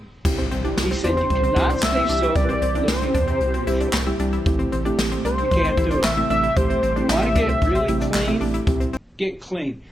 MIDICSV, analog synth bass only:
0, 0, Header, 1, 2, 480
1, 0, Start_track
1, 0, Key_signature, 0, "major"
1, 0, Tempo, 526316
1, 227, Time_signature, 4, 2, 24, 8
1, 8181, End_track
2, 0, Start_track
2, 0, Title_t, "Analog synth bass"
2, 0, Program_c, 0, 38
2, 228, Note_on_c, 0, 36, 114
2, 396, Note_off_c, 0, 36, 0
2, 467, Note_on_c, 0, 36, 97
2, 635, Note_off_c, 0, 36, 0
2, 706, Note_on_c, 0, 36, 101
2, 875, Note_off_c, 0, 36, 0
2, 946, Note_on_c, 0, 40, 99
2, 1115, Note_off_c, 0, 40, 0
2, 1190, Note_on_c, 0, 36, 110
2, 1357, Note_off_c, 0, 36, 0
2, 1426, Note_on_c, 0, 36, 99
2, 1595, Note_off_c, 0, 36, 0
2, 1667, Note_on_c, 0, 36, 98
2, 1835, Note_off_c, 0, 36, 0
2, 1907, Note_on_c, 0, 36, 104
2, 2075, Note_off_c, 0, 36, 0
2, 2149, Note_on_c, 0, 36, 113
2, 2316, Note_off_c, 0, 36, 0
2, 2388, Note_on_c, 0, 36, 97
2, 2556, Note_off_c, 0, 36, 0
2, 2626, Note_on_c, 0, 36, 104
2, 2795, Note_off_c, 0, 36, 0
2, 2869, Note_on_c, 0, 40, 103
2, 3037, Note_off_c, 0, 40, 0
2, 3107, Note_on_c, 0, 36, 102
2, 3275, Note_off_c, 0, 36, 0
2, 3347, Note_on_c, 0, 36, 93
2, 3515, Note_off_c, 0, 36, 0
2, 3585, Note_on_c, 0, 36, 105
2, 3754, Note_off_c, 0, 36, 0
2, 3827, Note_on_c, 0, 36, 112
2, 3995, Note_off_c, 0, 36, 0
2, 4068, Note_on_c, 0, 33, 115
2, 4236, Note_off_c, 0, 33, 0
2, 4308, Note_on_c, 0, 33, 104
2, 4476, Note_off_c, 0, 33, 0
2, 4546, Note_on_c, 0, 33, 97
2, 4715, Note_off_c, 0, 33, 0
2, 4787, Note_on_c, 0, 36, 89
2, 4955, Note_off_c, 0, 36, 0
2, 5029, Note_on_c, 0, 33, 105
2, 5197, Note_off_c, 0, 33, 0
2, 5266, Note_on_c, 0, 33, 98
2, 5434, Note_off_c, 0, 33, 0
2, 5507, Note_on_c, 0, 33, 100
2, 5675, Note_off_c, 0, 33, 0
2, 5746, Note_on_c, 0, 33, 96
2, 5915, Note_off_c, 0, 33, 0
2, 5988, Note_on_c, 0, 33, 121
2, 6156, Note_off_c, 0, 33, 0
2, 6227, Note_on_c, 0, 33, 102
2, 6395, Note_off_c, 0, 33, 0
2, 6467, Note_on_c, 0, 33, 102
2, 6710, Note_on_c, 0, 36, 93
2, 6723, Note_off_c, 0, 33, 0
2, 6877, Note_off_c, 0, 36, 0
2, 6948, Note_on_c, 0, 33, 104
2, 7116, Note_off_c, 0, 33, 0
2, 7188, Note_on_c, 0, 33, 105
2, 7356, Note_off_c, 0, 33, 0
2, 7428, Note_on_c, 0, 33, 105
2, 7596, Note_off_c, 0, 33, 0
2, 7667, Note_on_c, 0, 33, 102
2, 7835, Note_off_c, 0, 33, 0
2, 7907, Note_on_c, 0, 36, 108
2, 8075, Note_off_c, 0, 36, 0
2, 8148, Note_on_c, 0, 36, 97
2, 8181, Note_off_c, 0, 36, 0
2, 8181, End_track
0, 0, End_of_file